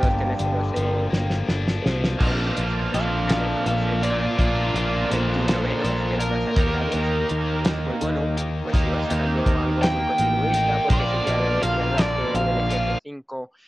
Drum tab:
CC |------------|x-----------|------------|------------|
HH |x-x-x-------|--x-x-x-x-x-|x-x-x-x-x-x-|x-x-x-x-x-x-|
SD |------oooooo|------o-----|------o-----|------o-----|
BD |o-----------|o-----------|o-----------|o-----------|

CC |------------|------------|
HH |x-x-x-x-x-x-|x-x-x-x-x-x-|
SD |------o-----|------o-----|
BD |o---o-------|o-----------|